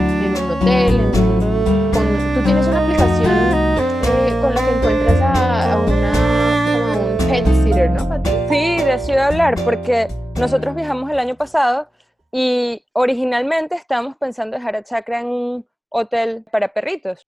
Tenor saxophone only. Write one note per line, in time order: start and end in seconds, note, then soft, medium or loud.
0.00 0.39 D4 medium
0.37 0.90 C#4 medium
0.89 1.14 B3 medium
1.15 1.39 A3 medium
1.41 1.95 A3 medium
1.94 2.47 D4 medium
2.46 2.75 C4 medium
2.73 3.27 D#4 loud
3.26 3.54 F4 medium
3.53 3.81 D#4 medium
3.79 4.04 C4 medium
4.06 4.54 A#3 medium
4.58 4.86 C4 medium
4.84 5.36 D4 medium
5.65 5.91 A#3 medium
5.89 6.96 D4 loud
6.95 7.99 A3 medium